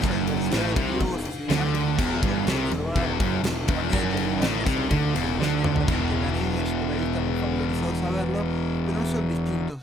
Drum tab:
CC |----------------|x---------------|----------------|x---------------|
RD |x-x-x-x-x-x-x-x-|--x-x-x-x-x-x-x-|x-x-x-x-x-x-----|----------------|
SD |----o-------o---|----o-------o---|----o-------o---|----------------|
T2 |----------------|----------------|--------------o-|----------------|
FT |----------------|----------------|---------------o|----------------|
BD |o-----o-o-------|o-o-----o-o---o-|o-----o-o-------|o---------------|

CC |----------------|
RD |----------------|
SD |----------------|
T2 |----------------|
FT |----------------|
BD |----------------|